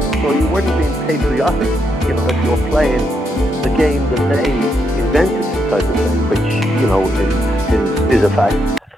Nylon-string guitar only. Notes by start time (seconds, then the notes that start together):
Already playing: C4 D4 G4 A4
0.27 C4 D4 E4 A4
0.66 B3 D4 E4 F#4 B4
1.19 B3 D4 E4 A4
1.61 B3 D4 E4 F#4 A4
2.00 B3 D4 E4 A4
2.42 B3 D4 E4 A4
2.81 C4 D4 F4 G4 B4
3.36 C4 D4 F4 G4 A4
3.78 C4 D4 F4 G4 A4
4.16 C4 D4 F4 G4 A4
4.59 C4 D4 F4 G4 A4
4.71 C4 D4 F4 G4 B4
5.13 C4 D4 F4 G4 A4
5.25 C4 D4 F4 G4
5.29 A4
5.52 B3 D4 E4 G4 A4
5.94 B3 D4 E4 G4 A4
6.33 B3 D4 E4 A4
6.75 B3 D4 E4 A4
7.14 B3 D4 E4 G4 B4
7.68 C4 D4 E4 G4 A4
8.09 C4 D4 E4 A4
8.48 C4 D4 E4 A4